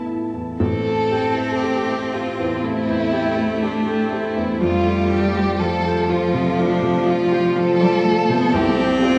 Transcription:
0.00 0.56 A1 soft
0.00 0.62 B3 soft
0.00 0.07 E4 soft
0.00 0.62 F4 soft
0.00 0.59 A4 medium
0.00 0.64 B4 soft
0.00 0.32 A5 soft
0.00 0.64 B5 soft
0.06 0.49 E4 soft
0.06 1.36 E5 soft
0.34 0.60 E2 soft
0.34 4.24 A5 soft
0.59 2.59 A1 medium
0.59 2.64 C4 medium
0.59 1.58 A4 medium
0.59 1.62 A4 medium
0.86 1.26 A3 medium
1.11 1.52 G4 medium
1.11 3.12 G5 medium
1.35 1.61 A4 soft
1.35 1.87 E5 medium
1.61 2.12 G4 medium
1.61 2.02 G4 soft
1.61 2.63 A4 medium
1.88 2.28 A3 medium
1.88 2.12 E5 medium
2.12 2.62 F4 medium
2.12 2.53 G4 medium
2.12 3.37 E5 medium
2.39 2.78 E2 soft
2.39 2.87 C5 medium
2.62 4.58 A3 loud
2.62 3.03 A3 medium
2.62 3.62 E4 medium
2.62 3.62 A4 medium
2.87 3.27 E2 medium
2.87 4.10 C5 medium
3.13 3.52 G4 medium
3.13 3.86 G5 medium
3.38 3.62 A4 medium
3.38 4.35 E5 medium
3.63 4.12 D4 medium
3.63 4.02 G4 medium
3.63 6.34 A4 medium
3.87 4.26 A3 medium
3.87 4.64 G5 medium
4.11 4.61 E4 medium
4.11 4.51 G4 medium
4.11 5.34 C5 medium
4.36 4.61 E2 medium
4.36 4.64 E5 medium
4.59 6.54 F2 medium
4.59 5.57 G3 loud
4.59 5.60 F4 medium
4.59 5.10 F4 medium
4.86 5.25 A3 medium
5.11 5.51 F4 medium
5.11 5.59 G4 medium
5.11 7.07 D5 medium
5.36 5.60 G4 medium
5.36 5.85 C5 medium
5.60 7.82 F3 loud
5.60 6.00 F4 medium
5.60 6.58 F4 medium
5.60 6.10 A4 medium
5.85 6.24 A3 medium
5.85 6.10 C5 medium
6.10 6.48 F4 medium
6.10 6.59 F4 medium
6.10 7.30 C5 medium
6.34 6.72 C3 medium
6.34 6.82 A4 medium
6.58 6.97 A3 medium
6.58 7.07 D4 medium
6.58 7.54 F4 loud
6.82 7.21 C3 medium
6.82 8.04 A4 medium
7.07 7.45 F4 medium
7.07 7.55 F4 medium
7.07 7.79 D5 medium
7.31 7.55 G4 medium
7.31 8.28 C5 medium
7.55 8.56 F4 loud
7.55 7.94 F4 medium
7.55 8.53 A4 loud
7.80 8.04 G3 loud
7.80 8.19 A3 medium
7.80 9.00 D5 medium
8.03 8.30 A3 loud
8.03 8.43 F4 medium
8.03 8.56 A4 medium
8.28 8.53 C3 medium
8.28 8.54 B3 loud
8.28 9.18 C5 medium
8.52 9.18 C2 loud
8.52 9.18 C4 loud
8.52 9.02 G4 medium
8.78 9.16 G3 medium
9.01 9.18 F4 medium
9.01 9.18 G4 medium
9.01 9.18 D5 medium

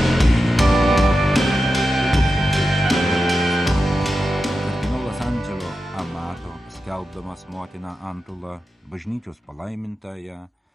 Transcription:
0.00 0.18 F1 medium
0.00 snare soft
0.20 0.94 A#1 medium
0.20 kick loud
0.20 ride medium
0.58 1.11 G3 medium
0.58 1.11 B3 soft
0.58 1.11 D4 medium
0.58 1.35 D5 medium
0.58 kick loud
0.58 ride loud
0.97 1.34 G1 medium
0.97 kick loud
0.97 ride medium
1.35 2.09 C2 medium
1.35 1.73 G5 medium
1.35 snare loud
1.35 ride medium
1.75 1.93 G5 medium
1.75 ride medium
1.94 2.88 G5 medium
2.13 2.87 G1 loud
2.13 kick loud
2.13 ride medium
2.53 ride medium
2.85 2.90 F#5 medium
2.89 3.64 F2 medium
2.89 3.65 G5 loud
2.89 snare loud
2.89 ride medium
3.10 snare soft
3.29 ride medium
3.65 4.04 G1 medium
3.65 4.81 G3 medium
3.65 4.82 B3 medium
3.65 4.82 D4 medium
3.65 kick loud
3.65 ride medium
4.05 4.43 G1 medium
4.05 ride medium
4.44 4.81 G1 medium
4.44 snare loud
4.44 ride loud
4.82 5.19 C2 loud
4.82 5.17 G3 medium
4.82 5.18 B3 soft
4.82 5.18 D4 medium
4.82 kick loud
4.82 ride medium
5.20 5.94 G1 medium
5.20 5.58 D4 medium
5.20 5.24 A#4 medium
5.20 5.60 B4 loud
5.20 kick loud
5.20 ride loud
5.60 5.96 F4 medium
5.60 5.98 A4 medium
5.60 ride medium
5.98 6.34 F1 loud
5.98 6.34 B3 medium
5.98 6.36 G4 medium
5.98 snare loud
5.98 ride loud
6.19 snare soft
6.33 7.10 A#1 medium
6.33 6.37 F#4 medium
6.33 kick loud
6.37 8.64 G4 loud
6.37 ride medium
6.73 7.85 G3 medium
6.73 7.86 B3 medium
6.73 7.86 D4 medium
6.73 kick loud
6.73 ride loud
7.12 7.49 G1 loud
7.12 kick loud
7.12 ride medium
7.52 8.25 C2 loud
7.52 snare loud
7.52 ride medium
7.90 ride medium
8.28 9.78 A#1 medium
8.28 kick loud
8.28 ride medium
8.66 ride medium
9.05 snare medium
9.43 mid tom medium
9.62 floor tom medium

